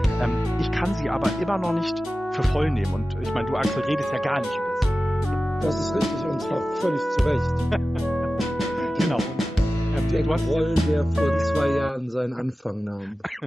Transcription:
<<
  \new Staff \with { instrumentName = "Flugelhorn" } { \time 6/8 \key a \major \tempo 4. = 50 a'8 fis'8 e'4 e'8 fis'8~ | fis'8 r8 a'8 cis''4 b'8 | a'8 fis'8 e'4 a'8 b'8~ | b'8 r8 cis''8 b'4 r8 |
r2 cis''4 | }
  \new Staff \with { instrumentName = "Nylon-string guitar" } { \time 6/8 \key a \major a,8 cis'8 a8 cis'8 e'8 cis'8 | fis,8 cis'8 a8 cis'8 gis'8 cis'8 | fis8 d'8 a8 d'8 e'8 d'8 | e,8 b8 gis8 b8 e'8 b8 |
<a, e'>8 a8 e'8 cis'8 a8 e'8 | }
  \new Staff \with { instrumentName = "Fingered electric bass" } { \clef bass \time 6/8 \key a \major a,,2. | fis,,2. | fis,,2. | e,,2. |
a,,4. e,4. | }
  \new DrumStaff \with { instrumentName = "Drums" } \drummode { \time 6/8 <cymc bd>8 hh8 hh8 <hh sn>8 hh8 hh8 | <hh bd>8 hh8 hh8 <hh sn>8 hh8 hh8 | <hh bd>8 hh8 hh8 <hh sn>8 hh8 hh8 | <hh bd>8 hh8 hh8 sn16 sn8 sn16 sn16 sn16 |
<cymc bd>8 hh8 hh8 <hh sn>8 hh8 hh8 | }
>>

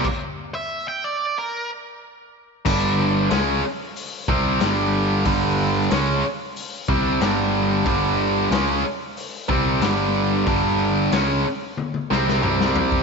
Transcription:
<<
  \new Staff \with { instrumentName = "Lead electric guitar" } { \time 4/4 \key c \major \tempo 4 = 92 r8. e''8 g''16 d''8 bes'8 r4. | r1 | r1 | r1 |
r1 | }
  \new Staff \with { instrumentName = "Distorted electric guitar" } { \clef bass \time 4/4 \key c \major r1 | <g, d g>4 <cis aes cis'>8 r4 <c g c'>8 <g, d g>4 | <g, d g>4 <cis aes cis'>8 r4 <c g c'>8 <g, d g>4 | <g, d g>4 <cis aes cis'>8 r4 <c g c'>8 <g, d g>4 |
<g, d g>4 <cis aes cis'>8 r4 <c g c'>8 <c g c'>4 | }
  \new Staff \with { instrumentName = "Picked electric bass" } { \clef bass \time 4/4 \key c \major r1 | g,,4 cis,8 r4 c,8 g,,4 | g,,4 cis,8 r4 c,8 g,,4 | g,,4 cis,8 r4 c,8 g,,4 |
g,,4 cis,8 r4 c,8 c,4 | }
  \new DrumStaff \with { instrumentName = "Drums" } \drummode { \time 4/4 <cymc bd>4 r4 r4 r4 | <cymc bd>4 <hho sn>4 hho8 bd8 <hho sn>4 | <hho bd>4 <hho sn>4 hho8 bd8 <hho sn>4 | <hho bd>4 <hho sn>4 hho8 bd8 <hho sn>4 |
<hho bd>4 <hho sn>4 tommh16 tommh16 sn16 sn16 toml16 sn16 tomfh16 bd16 | }
>>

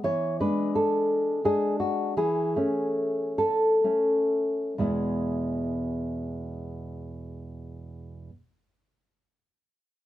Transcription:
\new Staff \with { instrumentName = "Nylon-string guitar" } { \time 6/8 \key e \major \tempo 4. = 45 << { cis''8 b'8 a'4 gis'8 fis'8 | gis'4. a'4. | <e, b, gis b e'>2.~ | <e, b, gis b e'>2. | } \\ { e8 <gis d'>4. <gis d'>4 | e8 <a cis'>4. <a cis'>4 | r2. | r2. | } >> }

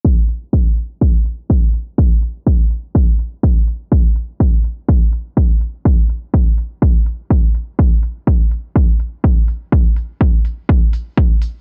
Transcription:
\new DrumStaff \with { instrumentName = "Drums" } \drummode { \time 4/4 \tempo 4 = 124 bd8 hho8 bd8 hho8 bd8 hho8 bd8 hho8 | bd8 hho8 bd8 hho8 bd8 hho8 bd8 hho8 | bd8 hho8 bd8 hho8 bd8 hho8 bd8 hho8 | bd8 hho8 bd8 hho8 bd8 hho8 bd8 hho8 |
bd8 hho8 bd8 hho8 bd8 hho8 bd8 hho8 | bd8 hho8 bd8 hho8 bd8 hho8 bd8 hho8 | }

